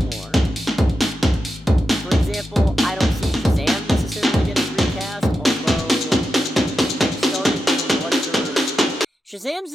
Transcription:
0.01 closed hi-hat
0.12 open hi-hat
0.23 closed hi-hat
0.34 kick, snare, closed hi-hat
0.45 closed hi-hat
0.56 open hi-hat
0.67 snare, closed hi-hat
0.78 kick, closed hi-hat
0.89 closed hi-hat
1.01 snare, open hi-hat
1.12 closed hi-hat
1.23 kick, snare, closed hi-hat
1.34 closed hi-hat
1.45 open hi-hat
1.56 closed hi-hat
1.67 kick, closed hi-hat
1.78 closed hi-hat
1.89 snare, open hi-hat
2.00 closed hi-hat
2.11 kick, snare, closed hi-hat
2.23 closed hi-hat
2.34 open hi-hat
2.45 closed hi-hat
2.56 kick, closed hi-hat
2.67 closed hi-hat
2.78 snare, open hi-hat
2.89 closed hi-hat
3.01 kick, snare, closed hi-hat
3.12 closed hi-hat
3.23 kick, open hi-hat
3.34 snare
3.45 kick, closed hi-hat
3.56 closed hi-hat
3.67 snare, open hi-hat
3.78 closed hi-hat
3.89 kick, snare, closed hi-hat
4.01 closed hi-hat
4.12 open hi-hat
4.23 snare
4.34 kick, closed hi-hat
4.45 closed hi-hat
4.56 snare, open hi-hat
4.67 closed hi-hat
4.78 kick, snare, closed hi-hat
4.90 closed hi-hat
5.01 open hi-hat
5.12 closed hi-hat
5.23 kick, closed hi-hat
5.34 closed hi-hat
5.45 snare, open hi-hat
5.56 closed hi-hat
5.67 kick, snare, closed hi-hat, shaker
5.79 closed hi-hat, shaker
5.90 snare, open hi-hat
6.01 closed hi-hat, shaker
6.12 kick, snare, closed hi-hat, shaker
6.23 closed hi-hat, shaker
6.34 snare, open hi-hat
6.45 closed hi-hat, shaker
6.56 kick, snare, closed hi-hat, shaker
6.68 closed hi-hat, shaker
6.78 kick, snare, open hi-hat
6.90 closed hi-hat, shaker
7.01 kick, snare, closed hi-hat, shaker
7.12 closed hi-hat, shaker
7.23 snare, open hi-hat
7.34 shaker
7.45 kick, snare, closed hi-hat, shaker
7.56 closed hi-hat, shaker
7.67 snare, open hi-hat
7.78 closed hi-hat, shaker
7.90 kick, snare, closed hi-hat, shaker
8.01 closed hi-hat, shaker
8.12 snare, open hi-hat
8.23 closed hi-hat, shaker
8.34 kick, snare, closed hi-hat, shaker
8.45 closed hi-hat, shaker
8.56 snare, open hi-hat
8.67 closed hi-hat, shaker
8.78 kick, snare, closed hi-hat, shaker
8.90 closed hi-hat, shaker
9.01 snare, open hi-hat

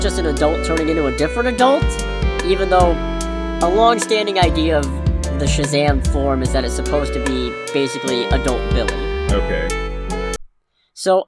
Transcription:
Already playing: B1 B2 B3 D4 F#4 C5 A5
0.00 A4 C#5
0.36 B2 B3 D4 A4 C#5, closed hi-hat
0.46 D5
0.77 cross-stick, closed hi-hat
1.19 B4, closed hi-hat
1.57 G3 D4 F4 G4 A#4, closed hi-hat
1.82 G1, kick
1.98 G3 D4 F4 A4, closed hi-hat
2.02 B4
2.08 C5
2.22 G1 G4, kick
2.39 cross-stick, closed hi-hat
2.79 F#1 F#3 C#4 E4 G#4, kick, closed hi-hat
2.83 A4
3.21 A1, closed hi-hat
3.53 F#1
3.60 F#3 C#4 E4 G#4, closed hi-hat
3.64 A4
4.02 cross-stick, closed hi-hat
4.41 D2 D3 F3 D4 E4, kick, closed hi-hat
4.45 C5
4.83 closed hi-hat
5.06 D2, kick
5.21 D3 F3 D4 E4 D5, closed hi-hat
5.47 D3, kick
5.64 cross-stick, closed hi-hat
5.88 D2, kick
6.05 E4, kick, closed hi-hat
6.43 B1 B2 B3 D4 F#4 A4 C#5, kick, closed hi-hat
6.84 B2 B3 D4 F#4 A4 C#5, closed hi-hat
7.26 cross-stick, closed hi-hat
7.67 A#4, closed hi-hat
8.05 G3 D4 F4 G4, closed hi-hat
8.10 A#4
8.31 G1, kick
8.46 G3 D4 F4 G4 A4 A#4, closed hi-hat
8.71 G1, kick
8.88 cross-stick, closed hi-hat
9.12 D2
9.27 F#1 F#3 C#4 E4 B4 G#5, kick, closed hi-hat
9.31 A4
9.70 A4, closed hi-hat
10.08 F#3 C#4 E4 A4 A#4 G#5, closed hi-hat
10.18 B4

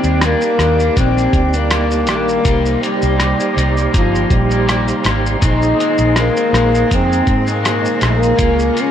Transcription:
Already playing: A#3 C4 D#4 G4 D5 A#5 D6
0.04 D#2 A#3 D4, shaker
0.08 G3
0.21 D#3 G3 A#3 D4, cross-stick, closed hi-hat, shaker
0.41 A#3 D4, shaker
0.45 G3
0.58 D#2 D#3 G3 A#3 D4, cross-stick, closed hi-hat, shaker
0.78 G3 A#3 D4, shaker
0.96 A#1 D#3 G3 A#3 C4 D4, kick, closed hi-hat, shaker
1.17 G3 A#3 D4, shaker
1.33 D2, kick, closed hi-hat, shaker
1.53 G3 A#3 D4, shaker
1.71 G3 A#3 D4, cross-stick, closed hi-hat, shaker
1.91 shaker
2.06 A#1 D#3 G3 A#3 D4, cross-stick, closed hi-hat, shaker
2.10 A#3
2.29 shaker
2.42 C2 C3 G3 A#3 D#4 G4 C6, kick, closed hi-hat, shaker
2.47 C5
2.66 shaker
2.81 C3 G3 A#3 D#4, closed hi-hat, shaker
3.01 C2 G3 A#3 D#4, shaker
3.17 C3 G3 A#3 D#4, cross-stick, closed hi-hat, shaker
3.38 G3 A#3 D#4, shaker
3.53 C2 C3 G3 A#3 D#4
3.58 G3, closed hi-hat, shaker
3.74 G3 A#3 D#4, shaker
3.91 G1 C3 F3 G3 A#3 D#4, kick, closed hi-hat, shaker
4.11 G3 A#3 D#4
4.15 shaker
4.30 A#1 G3, kick, closed hi-hat, shaker
4.49 G3 A#3 D#4, shaker
4.66 C3 G3 A#3 D#4, cross-stick, closed hi-hat, shaker
4.88 shaker
5.02 G#1 C3 G3 A#3 D#4, closed hi-hat, shaker
5.06 cross-stick
5.26 shaker
5.39 A#1 A#2 D#3 G#3 A#3 C4 D#4 G#4 D#5, kick, closed hi-hat, shaker
5.44 D#4 C5
5.62 shaker
5.77 A#2 D#3 G#3 C4, closed hi-hat, shaker
5.98 A#1 D#3 G#3 C4, shaker
6.14 A#2 D#3 G#3 C4, cross-stick, closed hi-hat, shaker
6.19 A#3
6.33 D#3 G#3 C4, shaker
6.51 A#1 A#2 D#3 G#3 C4, cross-stick
6.55 closed hi-hat, shaker
6.70 D#3 G#3 C4
6.75 shaker
6.87 F2 A#2 D#3 G#3 C4
6.91 C4, kick, closed hi-hat, shaker
7.06 D#3 G#3 C4
7.13 shaker
7.27 G#2, kick, closed hi-hat, shaker
7.44 D#3 G#3 C4, shaker
7.51 A#3
7.61 A#2 D#3 G#3 C4
7.65 cross-stick, closed hi-hat, shaker
7.85 shaker
7.98 A#2 D#3 G#3 C4, closed hi-hat, shaker
8.02 A#1 A#3, cross-stick
8.23 shaker
8.36 C#2 C#3 G#3 A#3 F4, kick, closed hi-hat, shaker
8.40 G#4 A#4 F5 C#6
8.59 shaker
8.73 C#3 G#3 A#3 F4
8.77 closed hi-hat, shaker
8.81 C#4

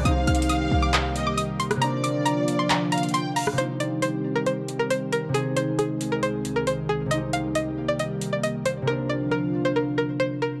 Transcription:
Already playing: D#3 G#4
0.00 C3 C4
0.05 C2 G3 A#3 D#4 G4 F5 D#6, closed hi-hat
0.11 G4
0.27 C2 F6, closed hi-hat
0.35 closed hi-hat
0.42 closed hi-hat
0.49 D#6, closed hi-hat
0.71 C2
0.82 D6
0.94 D#6, clap, closed hi-hat
1.16 D#5, closed hi-hat
1.27 D6
1.37 D#6, closed hi-hat
1.60 C6, closed hi-hat
1.71 cross-stick, closed hi-hat
1.76 C3 C4
1.82 D3 F3 D4 F4 D5 A#5, closed hi-hat
1.87 A#4
2.04 D6, closed hi-hat
2.25 A#5, closed hi-hat
2.48 closed hi-hat
2.59 C6
2.70 A#5, clap, closed hi-hat
2.92 F5 A#5, closed hi-hat
2.98 closed hi-hat
3.03 closed hi-hat
3.09 closed hi-hat
3.14 G5 C6, closed hi-hat
3.36 F5 A#5, open hi-hat
3.47 cross-stick
3.53 C3 C4
3.58 D#3 G3 C4 D#4 G4 C5, closed hi-hat
3.64 G4
3.80 D5, closed hi-hat
4.02 C5, closed hi-hat
4.36 A#4
4.46 C5, closed hi-hat
4.68 closed hi-hat
4.79 A#4
4.90 C5, closed hi-hat
5.12 A#4, closed hi-hat
5.29 C3 C4
5.34 C2 G#3 D#4 G#4, closed hi-hat
5.40 G#4
5.57 C5, closed hi-hat
5.79 G#4, closed hi-hat
6.01 closed hi-hat
6.12 A#4
6.23 C5, closed hi-hat
6.45 closed hi-hat
6.56 A#4
6.67 C5, closed hi-hat
6.89 G#4
7.06 C3 C4
7.11 G3 A#3 D#4 G4 D#5, closed hi-hat
7.17 G4
7.33 F5, closed hi-hat
7.55 D#5, closed hi-hat
7.88 D5
7.99 D#5, closed hi-hat
8.21 closed hi-hat
8.33 D5
8.43 D#5, closed hi-hat
8.65 C5, closed hi-hat
8.82 C3 C4
8.87 D3 F3 D4 F4 A#4
8.93 A#4
9.09 D5
9.31 A#4
9.65 C5
9.76 A#4
9.98 A#4
10.20 C5
10.42 A#4

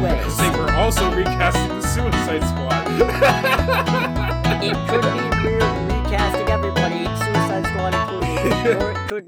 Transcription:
0.10 A1 A2 E4
0.25 A3
0.38 F#1 E3 A3 C#4 E4 F#4 C#5 F#5
0.53 C#4 F#4 B4
0.67 G#1 E2 A4
0.83 E4
0.96 A1 E3 A3 C#4 E4 F#4 C#5 F#5
1.11 C#4 F#4 A4
1.26 B1 B2 F#4
1.41 D#4
1.54 F#3 B3 D#4 F#4 B4 D#5 B5
1.69 D#4 F#4
1.83 C#2 F#2 A4
1.99 B3
2.12 D#2 F#3 B3 D#4 F#4 A4 D#5 B5
2.27 B3 D#4 F#4
2.41 E2 E4
2.56 B3
2.70 E3 G#3 B3 E4 F#4 E5 G#5
2.85 B3 F#4 G#4
2.99 B1 B2 F#4
3.15 E4
3.28 E3 G#3 B3 F#4 E5 G#5
3.43 E4
3.58 E2 E4
3.73 B3
3.86 E3 G#3 B3 E4 G#4 B4 G#5
4.01 B3 E4
4.15 B1 B2 E4
4.31 E4
4.44 E3 G#3 B3 E4 B4 G#5
4.59 B3 E4
4.73 A1 A2 C#4
4.89 F#4
5.02 E3 A3 C#4 E4 F#4 C#5 F#5
5.17 C#4 F#4 A4
5.32 G#1 E2 A4
5.47 E4
5.60 A1 E3 A3 C#4 E4 F#4 B4 C#5 F#5
5.75 C#4 F#4
5.90 B1 B2 B3
6.05 D#4
6.18 F#3 B3 D#4 F#4 A4 D#5 B5
6.34 C#5
6.47 E2 C#5
6.63 E4
6.76 E3 G#3 B3 E4 B4 G#5
6.92 E4
7.05 A1 A2 A3
7.21 A4
7.34 E3 A3 C#4 E4 B4 C#5 A5
7.49 C#4 E4
7.64 E2 G#2 A4
7.79 C#4
7.92 A2 A3 E4 C#5 A5
8.08 A3
8.21 B1 B2 B3
8.37 C#5
8.50 F#3 B3 D#4 F#4 D#5 B5
8.65 D#4 F#4 A4
8.80 F#2 B4
8.95 A4

